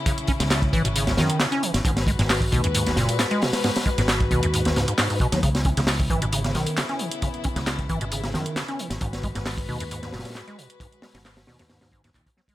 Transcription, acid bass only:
\new Staff \with { instrumentName = "Acid bass" } { \clef bass \time 4/4 \key cis \minor \tempo 4 = 134 cis16 r16 cis'16 cis16 r8 e16 b,16 cis16 cis,16 dis8 cis16 cis'16 e16 r16 | gis,16 r16 gis16 gis,16 r8 b,16 fis,16 gis,16 gis,,16 ais,8 gis,16 gis16 b,16 r16 | gis,16 r16 gis16 gis,16 r8 b,16 fis,16 gis,16 gis,,16 gis,16 gis,16 gis,16 gis,16 b,16 fis16 | cis16 r16 cis'16 cis16 r8 e16 b,16 cis16 cis16 dis8 cis16 cis'16 e16 r16 |
cis16 r16 cis'16 cis16 r8 e16 b,16 cis16 cis16 dis8 cis16 cis'16 e16 r16 | gis,16 r16 gis16 gis,16 r8 b,16 fis,16 gis,16 gis,16 ais,8 gis,16 gis16 b,16 r16 | gis,16 r16 gis16 gis,16 r8 b,16 fis,16 gis,16 gis,16 gis,16 gis,16 ais,16 gis,16 fis16 gis16 | }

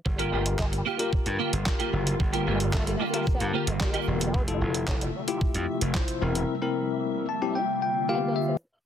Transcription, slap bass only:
\new Staff \with { instrumentName = "Slap bass" } { \clef bass \time 4/4 \key g \dorian \tempo 4 = 112 g,,8 g,,8 g,,8 r8. g,16 r16 g,,16 r8 fis,,8 | g,,8 g,,8 r4 r16 g,16 r16 g,,16 r8 e,,8 | f,,8 f,,8 f,,8 r8. f,16 r16 f,,16 r8 e,,8 | r1 | }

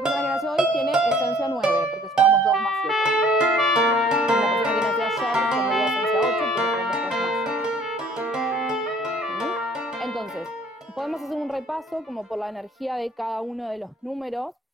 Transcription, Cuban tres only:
\new Staff \with { instrumentName = "Cuban tres" } { \time 4/4 \key bes \lydian \tempo 4 = 170 f''4 r8 e''4 f''8 e''4~ | e''8 d''4. g''4 r4 | r8 a'4 f'4 bes4 d'8 | bes4 d'8 bes'4 e'8 bes8 c'8~ |
c'8 a'4 f'4 bes4 d'8 | bes4 d'8 bes'4 e'8 bes8 c'8~ | c'8 a'4 f'4 bes4 d'8 | bes4 d'8 bes'4 e'8 bes8 c'8~ |
c'8 a'4 f'4 bes4 d'8 | bes4 d'8 bes'4 e'8 bes8 e'8 | }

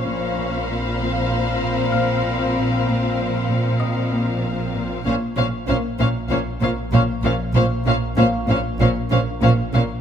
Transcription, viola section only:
\new Staff \with { instrumentName = "Viola section" } { \time 4/4 \key bes \minor \tempo 4 = 96 des'4 c'2.~ | c'1 | des'8 des'8 des'8 des'8 des'8 des'8 des'8 des'8 | des'8 des'8 des'8 des'8 des'8 des'8 des'8 des'8 | }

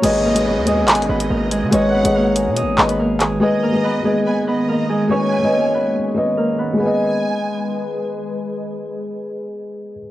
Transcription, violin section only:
\new Staff \with { instrumentName = "Violin section" } { \time 4/4 \key gis \minor \tempo 4 = 142 dis''2 gis''8 dis''4. | fis''2 r2 | dis''2 gis''8 dis''4. | gis''2 r2 |
gis''2. r4 | r1 | }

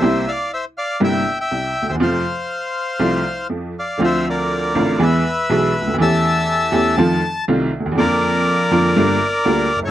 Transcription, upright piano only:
\new Staff \with { instrumentName = "Upright piano" } { \clef bass \time 4/4 \key f \major \tempo 4 = 121 <c, c g bes e'>8 r4. <g,, g, c g bes e'>8 r8 <c, c>8 r32 d,32 ees,32 e,32 | <f, c f a f'>8 r4. <c, c f a f'>8 r8 <f, f>8 r8 | \key d \minor <d, d f c' f'>4. <a,, a, d a c' f'>8 <e, e gis b gis'>8 r8 <b,, b, e gis b gis'>8 r32 cis,32 d,32 ees,32 | <e, e a cis' g'>4. <e, e a cis' g'>8 <f, ees f a c' f'>8 r8 <c, c ees a c' f'>8 r32 d,32 ees,32 e,32 |
<f, d f bes f'>4. <f, d f bes f'>8 <g,, g, d g bes f'>8 r8 <d, d g bes f'>8 r32 fis,,32 g,,32 r32 | }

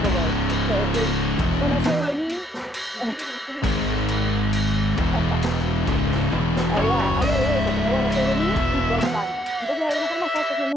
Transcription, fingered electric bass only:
\new Staff \with { instrumentName = "Fingered electric bass" } { \clef bass \time 4/4 \key cis \minor \tempo 4 = 67 cis,,4. e,,8 r2 | gis,,4. e,,4 cis,,8 e,,8 fis,,8 | cis,,4. e,,8 r2 | }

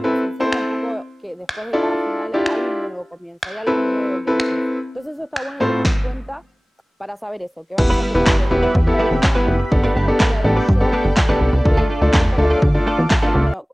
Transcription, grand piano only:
\new Staff \with { instrumentName = "Grand piano" } { \time 4/4 \key a \minor \tempo 4 = 124 <c' e' a' b'>8 r16 <c' e' a' c''>4 r4. r16 <d' e' f' a'>8~ | <d' e' f' a'>8 r16 <d' e' f' g'>4 r4. r16 <c' e' a' b'>8~ | <c' e' a' b'>8 r16 <c' e' a' b'>4 r4. r16 <a, c' f' a' c''>8 | r1 |
<b e' g' b'>8 r16 <b e' g' b'>8 r16 <b e' g' b'>8 r16 <b e' g' a'>8 r8 <b e' g' b'>8 r16 | <b d' g' a'>8 r16 <b d' g' a'>8 r16 <b d' g' a'>8 r16 <b d' g' a'>8 r8 <b d' g' a'>8 r16 | <a d' f' a'>8 r16 <a d' f' a'>8 r16 <a d' f' a'>8 r16 <a d' f' a'>8 r8 <a d' f' a'>8 r16 | }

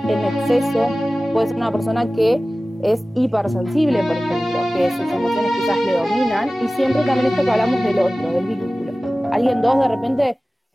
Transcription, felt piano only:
<<
  \new Staff \with { instrumentName = "Felt piano" } { \time 4/4 \key bes \minor \tempo 4 = 70 r1 | r1 | r2 r8 des''16 f''16 ges''16 bes''8. | }
  \new Staff \with { instrumentName = "Felt piano" } { \clef bass \time 4/4 \key bes \minor a,8 e8 a,8 e8 a,8 e4. | bes,8 f8 bes8 des'8 bes8 des'4. | bes,8 ges8 bes8 des'8 bes8 des'4. | }
>>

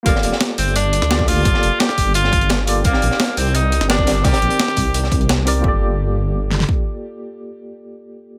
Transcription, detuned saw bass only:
\new Staff \with { instrumentName = "Detuned saw bass" } { \clef bass \time 4/4 \key g \minor \tempo 4 = 172 g,,16 r16 f,,16 r8. g,,4~ g,,16 d,4~ d,16 | g,,16 r16 f,,16 r8. g,,4 g,,4. | c,16 r16 bes,,16 r8. c,4~ c,16 g,,4~ g,,16 | c,16 r16 bes,,16 r8. c,4 c,4. |
g,,2. r4 | r1 | }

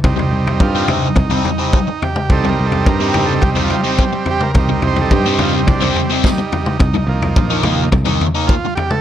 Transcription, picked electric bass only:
\new Staff \with { instrumentName = "Picked electric bass" } { \clef bass \time 4/4 \key c \dorian \tempo 4 = 106 c,8 c,8 g,4 c,8 r4. | c,8 c,8 g,4 c,8 r4. | c,8 c,8 g,4 c,8 r4. | c,8 c,8 bes,,4 c,8 r4. | }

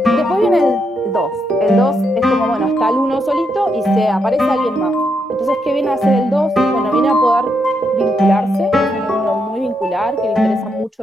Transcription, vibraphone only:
\new Staff \with { instrumentName = "Vibraphone" } { \time 6/4 \key c \dorian \tempo 4 = 166 r4 d''8 g''8 r2 d''8 f''8 r8 c''8 | r4 ees''8 c'''8 r2 ees''8 g''8 r8 d''8 | r4 ees''8 c'''8 r2 ees''8 g''8 r8 d''8 | r4 ees''8 c'''8 r2 ees''8 g''8 r8 d''8 |
r4 e''8 a''8 r2 e''8 g''8 r8 cis''8 | }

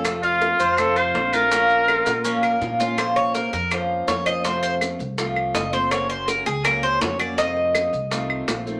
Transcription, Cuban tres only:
\new Staff \with { instrumentName = "Cuban tres" } { \time 4/4 \key bes \minor \tempo 4 = 164 a'8 f''4 c''4 f'4 f'8 | des'4 f'4 des'8 bes'4 f'8 | c''8 des''8 bes'8 bes'8 r4 des''8 ees''8 | c''8 c''8 r2 ees''8 c''8 |
des''8 c''8 bes'8 aes'8 bes'8 c''8 des''8 d''8 | ees''2. r4 | }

